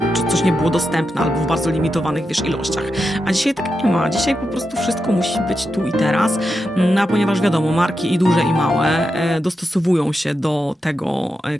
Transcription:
0.00 0.24 A#1 medium
0.00 0.24 A#2 medium
0.00 0.13 G4 medium
0.00 0.13 G5 loud
0.14 0.28 A4 medium
0.14 0.29 A5 medium
0.26 0.44 F3 soft
0.26 0.44 A#3 medium
0.26 0.45 D4 medium
0.26 0.42 G4 medium
0.26 0.42 G5 medium
0.43 0.71 A4 medium
0.43 0.73 A5 medium
0.58 0.84 F1 medium
0.58 0.84 F2 medium
0.73 1.16 A#4 medium
0.73 1.18 A#5 medium
0.89 1.05 F3 soft
0.89 1.06 A#3 soft
0.89 1.06 D4 soft
1.18 1.44 C2 medium
1.18 1.44 C3 medium
1.18 2.93 A4 medium
1.18 2.93 F5 medium
1.18 2.97 A5 medium
1.49 1.65 F3 soft
1.49 1.65 C4 medium
1.78 2.03 F1 medium
1.78 2.04 F2 medium
2.08 2.25 F3 soft
2.08 2.25 C4 soft
2.38 2.63 C2 medium
2.38 2.63 C3 medium
2.68 2.84 E3 soft
2.68 2.84 G3 soft
2.68 2.85 C4 soft
2.97 3.22 G1 medium
2.97 3.22 G2 medium
3.27 3.43 E3 soft
3.27 3.43 G3 soft
3.27 3.44 C4 soft
3.57 3.82 F2 medium
3.57 3.75 A3 soft
3.57 3.71 A5 medium
3.72 3.86 G5 medium
3.86 4.02 F3 soft
3.86 4.02 A3 soft
3.86 4.02 C4 soft
3.86 4.00 F5 medium
4.01 4.15 E5 medium
4.15 4.40 C2 medium
4.15 4.30 F5 medium
4.29 4.59 D5 medium
4.46 4.62 F3 soft
4.46 4.63 A3 soft
4.46 4.63 C4 soft
4.61 4.75 E5 medium
4.76 5.00 F2 medium
4.76 4.93 A3 soft
4.76 4.90 F5 medium
4.91 5.05 D5 medium
5.05 5.21 F3 soft
5.05 5.22 A3 soft
5.05 5.22 C4 soft
5.05 5.19 E5 medium
5.21 5.33 F5 medium
5.35 5.59 C2 medium
5.35 5.49 F5 medium
5.49 5.78 E5 medium
5.65 5.81 F3 soft
5.65 5.81 A3 soft
5.65 5.81 C4 soft
5.79 5.93 D5 medium
5.93 6.18 A2 medium
5.93 6.07 C5 medium
6.08 6.22 C5 medium
6.22 6.38 F3 soft
6.22 6.38 A3 soft
6.22 6.39 F4 soft
6.22 6.36 D5 medium
6.36 6.65 C5 medium
6.51 6.76 A2 medium
6.66 6.80 D5 medium
6.80 6.96 F3 soft
6.80 6.96 A3 soft
6.80 6.97 F4 soft
6.80 7.09 C5 medium
7.09 7.34 A#2 medium
7.09 7.27 D4 medium
7.09 8.26 A#4 medium
7.38 7.54 F3 soft
7.38 7.55 D4 soft
7.38 7.55 F4 medium
7.69 7.93 F2 medium
7.97 8.13 F3 soft
7.97 8.13 D4 soft
7.97 8.14 F4 soft
8.25 8.51 A#2 medium
8.25 8.44 C#4 medium
8.25 8.40 A#5 loud
8.42 8.56 A5 medium
8.55 8.71 F3 soft
8.55 8.72 C#4 soft
8.55 8.72 F4 medium
8.55 8.70 G5 medium
8.69 8.84 F5 medium
8.84 9.09 F2 medium
8.84 8.99 G5 loud
8.98 9.28 E5 medium
9.14 9.30 F3 soft
9.14 9.30 C#4 soft
9.14 9.30 F4 medium
9.28 9.37 F5 medium

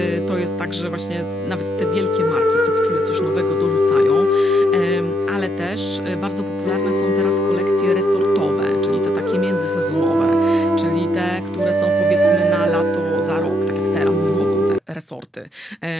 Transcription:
0.00 5.66 G2 medium
0.00 0.37 G4 medium
0.00 5.69 B4 medium
1.78 2.26 A4 loud
2.26 2.39 A#4 loud
2.39 2.53 A4 loud
2.53 2.66 A#4 loud
2.66 3.20 A4 loud
3.19 5.44 G4 medium
5.67 14.78 G2 medium
6.67 14.78 G4 medium
6.82 6.93 F#4 medium
6.93 9.21 G4 medium
9.19 9.28 B4 medium
9.27 9.34 A4 medium
9.33 9.91 B4 medium
9.91 11.28 E4 loud
11.58 12.70 D5 medium
12.25 14.78 E4 soft
12.68 13.48 B4 medium
13.47 14.78 G4 medium

